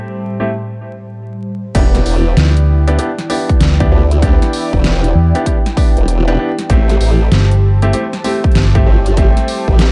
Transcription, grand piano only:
Already playing: A3 C4 E4 G4
0.40 A3 C4 E4 G4
1.75 B3 D4 E4 G4
2.87 B3 D4 E4 G4
2.99 B3 D4 E4 G4
3.30 B3 D4 E4 G4
3.80 B3 D4 E4 G4
3.92 B3 D4 E4 G4
4.22 B3 D4 E4 G4
5.35 B3 D4 E4 G4
5.46 B3 D4 E4 G4
5.77 B3 D4 E4 G4
6.28 B3 D4 E4 G4
6.39 B3 D4 E4 G4
6.70 A3 C4 E4 G4
7.82 A3 C4 E4 G4
7.94 A3 C4 E4 G4
8.24 A3 C4 E4 G4
8.75 A3 C4 E4 G4
8.86 A3 C4 E4 G4
9.17 A3 C4 E4 G4

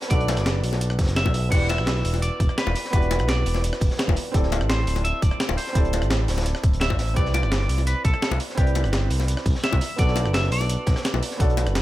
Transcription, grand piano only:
Already playing: B3 D4 F#4 A4 D5
0.08 B3 D4 F#4
0.12 A4 D5
1.49 B3 E4 F#4
1.53 G4 D5
2.90 B3 E4 F#4
2.94 G4 D5
4.32 C4 E4 G4
4.36 A4 D5
5.73 C4 E4 G4
5.77 A4 D5
7.14 C4 E4 G4
7.18 B4 D5
8.55 C4 E4 G4
8.59 B4 D5
9.96 B3 D4 F#4 A4
10.02 D5
11.37 B3 D4 F#4
11.41 A4 D5

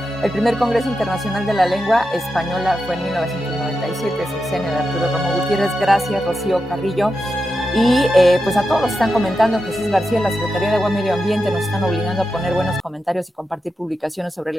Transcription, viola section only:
Already playing: C#5
2.12 B4
3.39 A4
4.64 C#5
5.88 B4
6.32 A4
6.75 B4
7.15 C5
8.41 G#4
9.67 G#4
12.33 E5

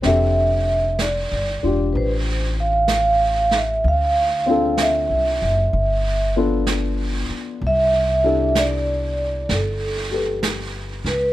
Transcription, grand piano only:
0.02 C4 D4 G4
0.07 A4
1.63 D4 F4 G4
4.46 C4 D4 F4
4.51 A4
6.36 B3 D4 F4 A4
8.24 D4 E4 G4 A4
10.11 G4 A4 B4

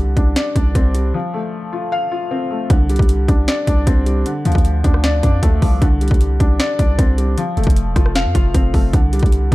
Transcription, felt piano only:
Already playing: D3 G3
0.17 D4
0.36 D5
0.56 D4
0.75 C4
0.95 G3
1.14 F3
1.34 A3
1.73 F4
1.92 F5
2.12 F4
2.31 C4
2.50 A3
2.70 D3
2.90 G3
3.29 D4
3.48 D5
3.67 D4
3.87 C4
4.06 G3
4.26 D3
4.45 F3
4.84 D4
5.04 D5
5.23 D4
5.43 A3
5.62 F3
5.82 D3
6.01 G3
6.40 D4
6.60 D5
6.79 D4
6.99 C4
7.18 G3
7.38 F3
7.57 A3
7.96 F4
8.16 F5
8.35 F4
8.55 C4
8.74 A3
8.93 D3
9.13 G3

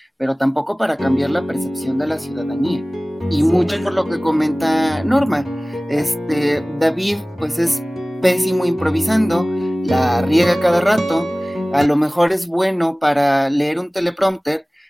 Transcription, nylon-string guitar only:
0.98 F#2 F#3 A#3 C#4 G#4
1.27 G#4
1.54 F#3 C#4
1.81 A#3
2.09 C#3 C#4
2.38 A#3
2.65 F#3 C#4
2.93 G#4
3.20 F#2 A#3
3.49 G#4
3.76 F#3 C#4
4.05 A#3
4.32 C#3 C#4
4.61 A#3
4.88 F#2
5.17 G#2
5.45 A#2 C#4
5.73 A#4
5.99 F3 F4
6.29 C#4
6.55 A#2 F4
6.83 C#4
7.10 G#2
7.38 A#2
7.66 B2 C#4
7.96 F#4
8.22 F#3 F#4
8.50 C#4
8.78 F#2 F#4
9.05 C#4
9.32 F#3 F#4
9.61 F#4
9.88 F#2 F#3 A#3 C#4 G#4
10.15 F#3
10.45 A#3
10.72 G#4
11.00 C#4
11.29 A#3
11.55 F#3

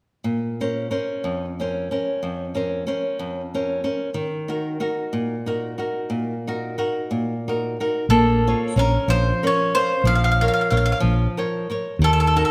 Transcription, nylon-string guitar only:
0.24 A#2
0.61 C#4 A#4 C5
0.91 C#4 A#4 C5
1.24 F2
1.60 C#4 A#4 C5
1.91 C#4 A#4 C5
2.23 F2
2.55 C#4 A#4 C5
2.87 C#4 A#4 C5
3.19 F2
3.54 C#4 A#4 C5
3.84 C#4 A#4 C5
4.14 D#3
4.48 D#4 F#4 A#4
4.80 D#4 F#4 A#4
5.13 A#2
5.46 D#4 F#4 A#4
5.78 D#4 F#4 A#4
6.10 A#2
6.47 D#4 F#4 A#4
6.78 D#4 F#4 A#4
7.11 A#2
7.48 D#4 F#4 A#4
7.80 D#4 F#4 A#4
8.10 A#3
8.47 F4 C5 C#5
8.76 C#4 A#4 C5
9.08 F3
9.43 C#4 A#4
9.75 A#4 C5 F5
10.05 F3
10.42 A#4 C5 C#5
10.71 A#4 C5 C#5
11.00 F3
11.37 A#4 C5 C#5
11.70 A#4 C5 C#5
12.02 D#3
12.36 D#4 F#4 A#4

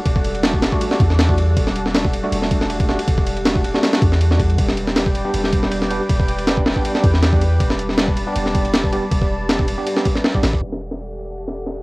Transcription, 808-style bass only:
0.06 E1
1.00 E2
1.57 E1
2.32 E1
3.08 E1
4.02 E2
4.58 E1
5.34 E1
6.09 E1
7.04 E2
7.60 E1
8.36 E1
9.11 E1
10.43 A1
10.53 F#1
10.62 E1

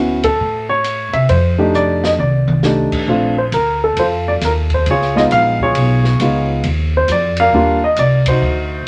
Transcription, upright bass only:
Already playing: D2
0.40 A2
1.13 C3
1.29 F2
2.18 C2
2.92 muted upright bass stroke
3.07 A#1
3.52 D2
3.97 F2
4.41 D#2
4.86 C#2
5.31 A#1
5.75 B1
6.20 C#2
6.64 D#2
7.08 F2
7.52 D#2
7.97 C2
8.42 D2

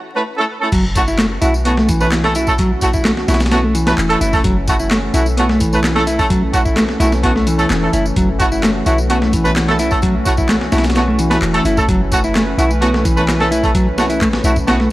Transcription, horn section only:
0.14 A3 C#4 E4 B4
0.37 A3 C#4 E4 A4
0.60 A3 C#4 E4 A4
0.95 A3 C#4 E4 F#4
1.42 A3 C#4 E4 F#4
1.65 A3 C#4 E4 F#4
2.01 A3 C#4 E4 B4
2.24 A3 C#4 E4 A4
2.47 A3 C#4 E4 A4
2.82 A3 C#4 E4 F#4
3.29 A3 C#4 E4 F#4
3.52 A3 C#4 E4 F#4
3.87 A3 C#4 E4 B4
4.10 A3 C#4 E4 A4
4.33 A3 C#4 E4 A4
4.68 A3 C#4 E4 F#4
5.15 A3 C#4 E4 F#4
5.38 A3 C#4 E4 F#4
5.73 A3 C#4 E4 B4
5.96 A3 C#4 E4 A4
6.19 A3 C#4 E4 A4
6.53 A3 C#4 E4 F#4
7.00 A3 C#4 E4 F#4
7.23 A3 C#4 E4 F#4
7.58 A3 C#4 E4 A4
7.82 A3 C#4 E4 A4
8.40 A3 C#4 E4 F#4
8.86 A3 C#4 E4 F#4
9.10 A3 C#4 E4 F#4
9.45 A3 C#4 E4 B4
9.68 A3 C#4 E4 A4
9.91 A3 C#4 E4 A4
10.25 A3 C#4 E4 F#4
10.72 A3 C#4 E4 F#4
10.95 A3 C#4 E4 F#4
11.31 A3 C#4 E4 B4
11.54 A3 C#4 E4 A4
11.77 A3 C#4 E4 A4
12.12 A3 C#4 E4 F#4
12.58 A3 C#4 E4 F#4
12.82 A3 C#4 E4 F#4
13.17 A3 C#4 E4 B4
13.40 A3 C#4 E4 A4
13.63 A3 C#4 E4 A4
13.98 A3 C#4 E4 F#4
14.44 A3 C#4 E4 F#4
14.68 A3 C#4 E4 F#4

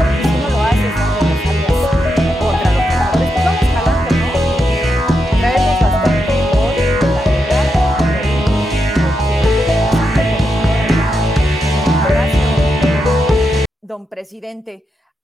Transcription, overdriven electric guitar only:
Already playing: E3 G#3 G#4
0.23 G#3
0.48 G#4
0.71 D#4
0.95 G#3
1.20 D#4
1.45 G#4
1.68 E3
2.17 B3
2.41 G#4
2.64 E4
2.88 B3
3.12 E4
3.37 G#4
3.62 E3
4.11 B3
4.34 G#4
4.59 E4
4.83 B3
5.08 E4
5.32 F#3
5.56 F#3
6.05 G#3
6.29 G#4
6.52 C#4
6.77 G#3
7.01 C#4
7.25 E3
7.51 E3
7.99 G#3
8.23 G#4
8.47 D#4
8.71 G#3
8.95 D#4
9.20 G#4
9.42 E3 A3 C#4
10.16 E3 A3 C#4
10.88 E3 A3 C#4
11.36 A3 D4 F#4
12.08 D4 F#4
12.12 A3
12.80 A3 D4 F#4
13.27 E3 A3 C#4 A4

